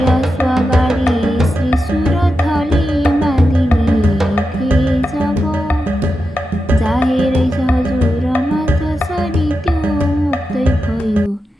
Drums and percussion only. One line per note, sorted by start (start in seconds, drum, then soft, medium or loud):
0.06 cowbell soft
0.06 djembe slap medium
0.06 low conga medium
0.06 djembe bass medium
0.23 djembe slap medium
0.40 bombo rim loud
0.40 cowbell medium
0.40 djembe tone medium
0.56 bombo rim soft
0.56 djembe slap medium
0.56 high conga medium
0.56 djembe tone medium
0.72 bombo low loud
0.72 cowbell medium
0.72 djembe slap loud
0.72 low conga medium
0.72 djembe bass medium
0.89 cowbell medium
0.89 djembe slap soft
0.89 djembe slap medium
0.89 high conga soft
1.06 bombo rim loud
1.06 djembe slap medium
1.06 high conga soft
1.22 bombo rim soft
1.22 cowbell soft
1.22 djembe tone medium
1.22 high conga medium
1.22 djembe tone medium
1.39 djembe slap soft
1.39 djembe slap medium
1.39 high conga soft
1.39 djembe bass medium
1.39 low conga medium
1.56 cowbell soft
1.73 bombo rim loud
1.73 bombo low loud
1.89 cowbell soft
1.89 djembe tone medium
1.89 high conga medium
2.06 cowbell soft
2.06 djembe slap medium
2.06 djembe tone loud
2.06 djembe bass medium
2.06 low conga medium
2.22 djembe bass medium
2.39 bombo rim loud
2.39 cowbell medium
2.39 djembe tone medium
2.55 bombo rim soft
2.55 djembe tone medium
2.55 high conga medium
2.71 bombo low medium
2.71 cowbell medium
2.71 djembe tone medium
2.71 djembe bass medium
2.71 low conga medium
2.89 cowbell soft
3.05 bombo rim loud
3.05 djembe slap medium
3.05 djembe tone loud
3.21 cowbell soft
3.21 djembe slap soft
3.21 djembe tone medium
3.21 high conga medium
3.38 bombo rim soft
3.38 djembe slap soft
3.38 djembe tone loud
3.38 high conga soft
3.38 djembe bass medium
3.38 low conga medium
3.55 bombo rim soft
3.55 cowbell soft
3.55 djembe slap soft
3.71 bombo rim loud
3.71 bombo low loud
3.71 djembe tone medium
3.71 high conga soft
3.87 bombo rim soft
3.87 cowbell soft
3.87 djembe tone medium
3.87 djembe tone loud
3.87 high conga medium
4.04 cowbell soft
4.04 djembe slap medium
4.04 djembe bass medium
4.04 low conga medium
4.20 djembe slap loud
4.20 high conga soft
4.38 bombo rim medium
4.38 cowbell medium
4.54 djembe slap soft
4.54 djembe tone medium
4.54 high conga medium
4.71 bombo low medium
4.71 cowbell medium
4.71 djembe bass medium
4.71 low conga medium
4.87 bombo rim soft
4.87 cowbell medium
5.03 bombo rim medium
5.03 djembe slap medium
5.20 cowbell soft
5.20 high conga medium
5.20 djembe tone medium
5.36 djembe bass medium
5.36 low conga medium
5.53 cowbell medium
5.53 high conga soft
5.70 bombo rim loud
5.70 bombo low medium
5.86 cowbell medium
5.86 high conga medium
5.86 djembe tone medium
6.02 cowbell soft
6.02 low conga medium
6.02 djembe bass medium
6.20 bombo rim soft
6.37 bombo rim loud
6.37 cowbell soft
6.52 high conga medium
6.52 djembe tone medium
6.69 bombo low medium
6.69 cowbell medium
6.69 low conga medium
6.69 djembe bass medium
6.86 bombo rim soft
6.86 cowbell medium
7.02 bombo rim medium
7.02 djembe slap medium
7.19 cowbell soft
7.19 high conga medium
7.19 djembe tone medium
7.35 low conga medium
7.35 djembe bass medium
7.52 cowbell soft
7.52 high conga soft
7.69 bombo rim medium
7.69 bombo low loud
7.85 cowbell soft
7.85 djembe tone medium
7.85 high conga medium
8.01 cowbell soft
8.01 djembe slap medium
8.01 djembe bass medium
8.01 low conga medium
8.19 bombo rim soft
8.35 bombo rim medium
8.35 cowbell soft
8.51 high conga medium
8.51 djembe tone medium
8.68 bombo low medium
8.68 cowbell medium
8.68 low conga medium
8.68 djembe bass medium
8.85 bombo rim soft
9.01 bombo rim loud
9.01 djembe slap medium
9.18 cowbell soft
9.18 high conga medium
9.18 djembe tone medium
9.34 low conga medium
9.34 djembe bass medium
9.51 cowbell soft
9.68 bombo rim loud
9.68 bombo low loud
9.84 cowbell soft
9.84 high conga medium
9.84 djembe tone medium
10.00 cowbell soft
10.00 djembe slap medium
10.00 low conga medium
10.00 djembe bass medium
10.17 bombo rim soft
10.33 bombo rim loud
10.33 cowbell soft
10.50 high conga medium
10.50 djembe tone medium
10.66 bombo low medium
10.66 cowbell medium
10.66 djembe slap soft
10.66 high conga soft
10.66 low conga medium
10.66 djembe bass medium
10.83 cowbell soft
10.83 high conga soft
11.00 djembe slap medium
11.16 cowbell soft
11.16 djembe slap soft
11.16 high conga medium
11.16 djembe tone medium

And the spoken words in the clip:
अश्वगाडी श्री सुरथले बाँधिलिथे जब। जाहेरै हजुरमा जसरी त्यो मुक्तै भयो